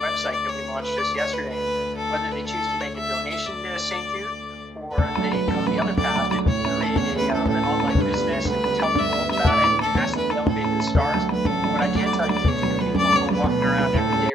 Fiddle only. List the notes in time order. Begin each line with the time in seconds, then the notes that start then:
Already playing: D5
0.32 D5
0.49 C#5
0.81 B4
0.98 D5
1.16 C#5
1.33 B4
1.49 B4
1.97 A4
2.32 B4
2.46 A4
2.80 C#5
2.96 E5
3.30 E5
3.46 D5
4.91 B4
4.98 A4
5.33 B4
5.48 A4
5.66 B4
5.78 D5
5.82 C#5
5.96 D5
6.31 D5
6.47 C#5
6.83 A4
6.98 C#5
7.17 B4
7.34 A4
7.48 A4
7.89 C#5
8.00 B4
8.32 C#5
8.49 B4
8.83 D5
8.99 E5
9.31 E5
9.47 D5
9.81 A4
9.97 C#5
10.17 B4
10.31 A4
10.48 A4
10.97 A4
11.32 B4
11.46 A4
11.82 C#5
11.96 D5
12.05 D5
12.21 D5
12.31 D5
12.48 C#5
12.81 B4
12.97 D5
13.16 C#5
13.33 B4
13.47 B4
13.97 A4